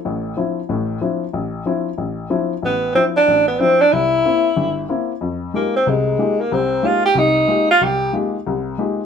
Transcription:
X:1
M:4/4
L:1/8
Q:"Swing" 1/4=186
K:Dm
V:1 name="Tenor saxophone"
z8 | z8 | =B,2 C D2 B, C D | E6 z2 |
[K:Fm] z2 B, C A,3 B, | C2 F G E3 F | G2 z6 |]
V:2 name="Grand piano"
[A,,,A,,]2 [F,CDE] z [A,,,A,,]2 [F,CDE] z | A,,,2 [F,CDE] z A,,,2 [F,CDE] z | A,,,2 [F,CDE] z A,,,2 [F,CDE] z | C,,2 [B,CE] z G,,,2 [B,CE] z |
[K:Fm] F,,2 [A,B,EFG] z [C,,C,]2 [A,B,EFG] z | [C,,C,]2 [A,B,EFG] z [C,,C,]2 [A,B,EFG] z | C,,2 [A,B,EFG] z [C,,C,]2 [A,B,EFG] z |]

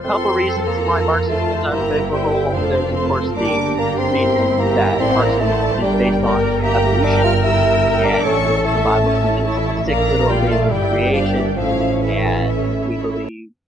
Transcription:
X:1
M:4/4
L:1/16
Q:1/4=145
K:F
V:1 name="Violin section"
c'6 b6 a4 | b4 g4 f6 z2 | d'4 b2 c'6 b4 | c'2 b2 a4 g6 z2 |
[K:Aphr] b4 d'2 f'2 e'6 d'2 | ^c'4 a8- a2 z2 | b4 g2 a2 g4 f2 e2 | f4 e8 z4 |]
V:2 name="Violin section"
c' a c' a c' a c' a c' a c' a c' a c' a | e g e g e g e g c' a c' a c' a c' a | b g b g b g b g b g b g b g b g | a ^f a f a f a f b g b g b g b g |
[K:Aphr] b g b g b g b g b g b g b g b g | a e a e a e a e a e a e a e a e | f d f d f d f d g d g d g d g d | e ^c e c e c e c e c e c e c e c |]
V:3 name="Viola section"
[Ac] [FA] [Ac] [FA] [Ac] [FA] [Ac] [FA] [Ac] [FA] [Ac] [FA] [Ac] [FA] [Ac] [FA] | [Gc] [EB] [Gc] [EB] [Gc] [EB] [Gc] [EB] [Ac] [FA] [Ac] [FA] [Ac] [FA] [Ac] [FA] | [GB] [GB] [GB] [GB] [GB] [GB] [GB] [GB] [GB] [GB] [GB] [GB] [GB] [GB] [GB] [GB] | [Ad] c [Ad] c [Ad] c [Ad] c [Gd] B [Gd] B [Gd] B [Gd] B |
[K:Aphr] [Ge] [Bg] [Ge] [Bg] [Ge] [Bg] [Ge] [Bg] [Ge] [Bg] [Ge] [Bg] [Ge] [Bg] [Ge] [Bg] | [E^c] [Ae] [Ec] [Ae] [Ec] [Ae] [Ec] [Ae] [Ec] [Ae] [Ec] [Ae] [Ec] [Ae] [Ec] [Ae] | [Bd] [Af] [Bd] [Af] [Bd] [Af] [Bd] [Af] [Gd] [Bg] [Gd] [Bg] [Gd] [Bg] [Gd] [Bg] | [EA] [EA] [EA] [EA] [EA] [EA] [EA] [EA] [EA] [EA] [EA] [EA] [EA] [EA] [EA] [EA] |]
V:4 name="Cello section"
A12 F4 | E8 D4 C4 | B,4 D4 E8- | E8 D4 B4 |
[K:Aphr] G4 B12 | A8 ^C4 E4 | D4 F4 E4 D4 | ^C12- C2 z2 |]
V:5 name="Bassoon"
C6 B,6 A,4 | B,4 G,4 F,6 z2 | D4 B,2 C6 B,4 | C2 B,2 A,4 G,6 z2 |
[K:Aphr] B,4 D2 F2 E6 D2 | ^C4 A,8- A,2 z2 | B,4 G,2 A,2 G,4 F,2 E,2 | F,4 E,8 z4 |]
V:6 name="Double bass section" clef=bass
F,,16 | G,,,8 F,,,8 | G,,,16 | A,,,8 G,,,8- |
[K:Aphr] G,,,16 | A,,,16 | B,,,8 G,,,8 | A,,,12- A,,,2 z2 |]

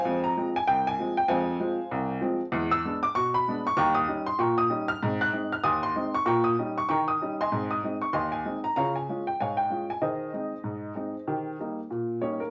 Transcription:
X:1
M:2/4
L:1/16
Q:"Swing 16ths" 1/4=96
K:Ab
V:1 name="Upright piano"
[cfa] b2 a g a2 g | [cfa]6- [cfa] z | z =e'2 =d' _d' =b2 d' | [gbd'] e'2 c' [gbd'] e'2 f' |
z _g'2 f' [ac'e'] c'2 d' | [gbd'] e'2 d' [gbd'] e'2 [eac']- | [eac'] e'2 d' [eac'] a2 b | [dfb] a2 g [dfa] g2 a |
[Ace]8- | [Ace]4 z2 [Dd] [B,B] |]
V:2 name="Upright piano" clef=bass
[F,,A,]2 [F,A,C]2 C,,2 [F,A,C]2 | [F,,A,]2 [F,A,C]2 C,,2 [F,A,C]2 | [=E,,^G,]2 [G,=B,=D]2 =B,,2 [G,B,D]2 | [E,,G,]2 [G,DE]2 B,,2 [G,DE]2 |
[A,,C]2 [A,CE]2 E,,2 [A,CE]2 | B,,2 [G,DE]2 E,2 [G,DE]2 | [A,,C]2 [A,CE]2 E,,2 [A,CE]2 | [D,F]2 [A,DF]2 A,,2 [A,DF]2 |
E,2 [A,CE]2 A,,2 [A,CE]2 | [E,G]2 [G,B,E]2 B,,2 [G,B,E]2 |]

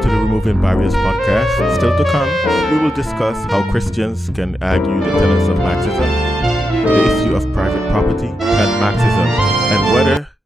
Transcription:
X:1
M:4/4
L:1/8
Q:"Swing" 1/4=141
K:F
V:1 name="Trumpet"
B z3 B c _d _e | d _d c B A C E A | B z6 z | z8 |
z8 | z8 |]
V:2 name="Trumpet section"
z8 | z8 | z6 z [CFAd]- | [CFAd]2 [DAcf] [EAcg] [Fcda]2 [DAcf] [CFAe] |
[CGA_e]2 z [C_GAd]3 z [D=GBf]- | [DGBf]2 [FBda] [Gdfb] [Bfgc']2 [FBda] [FBdg] |]
V:3 name="Grand piano"
z3 [_G,C_DEB] z3 [=G,C=DFA] | z3 [_G,CDEA] z4 | z6 [G,C_DEB] z | [G,CDFA]4- [G,CDFA] z3 |
[A,C_EGA] z4 [CD=E^FA] z2 | z8 |]
V:4 name="Trombone section"
z8 | z8 | z6 z [D,A,D]- | [D,A,D]2 [CDF] G [C,D,A,]2 [CDF] E |
[G,C_E]2 z [_G,A,D]3 z [B,DF]- | [B,DF]2 A, [D,F,B,] [D,F,C]2 A, [B,DG] |]
V:5 name="Upright bass" clef=bass
G,,,2 F,,,2 _G,,, z B,,,2 | F,,2 E,,2 D,,2 A,,2 | G,,2 F,,2 C,,2 E,, z | F,,2 C,, z D,,2 B,,,2 |
A,,, z C,,2 D,, z ^F,,2 | G,,2 B,,2 G,,2 F,,2 |]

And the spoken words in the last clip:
to the Removing Barriers podcast. Still to come, we will discuss how Christians can argue the tenets of Marxism, the issue of private property, and Marxism, and whether